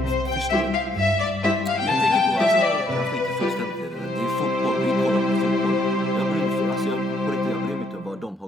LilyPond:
<<
  \new Staff \with { instrumentName = "Violin section" } { \time 4/4 \key c \major \tempo 4 = 111 c''8 g''8 e''8 f''8 e''8 d''8 e''8 f''16 g''16 | a''8 g''8 e''8 d''8 b'4. r8 | c''1~ | c''1 | }
  \new Staff \with { instrumentName = "Violin section" } { \time 4/4 \key c \major r4 <g' c''>4 r4 <g' c''>4 | r4 <g' d''>4 r4 <g' d''>4 | <g' c''>1~ | <g' c''>1 | }
  \new Staff \with { instrumentName = "Viola section" } { \time 4/4 \key c \major r4 <g e'>4 r4 <g e'>4 | r4 <g f'>4 r4 <g f'>4 | <g e'>1~ | <g e'>1 | }
  \new Staff \with { instrumentName = "Cello section" } { \clef bass \time 4/4 \key c \major c4 r4 g,4 r4 | c4 r4 c4 r4 | c1~ | c1 | }
>>